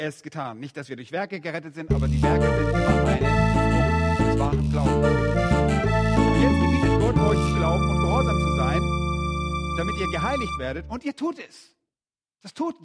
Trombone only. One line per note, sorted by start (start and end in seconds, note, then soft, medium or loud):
2.40 2.70 D3 medium
2.73 3.03 F3 medium
3.07 3.14 G3 medium
3.23 3.53 A3 medium
3.55 4.33 A3 medium
5.02 5.33 D3 medium
5.34 5.65 F3 medium
5.67 5.83 G3 medium
5.84 6.15 A3 medium
6.18 6.96 C#4 medium
7.17 10.56 F3 medium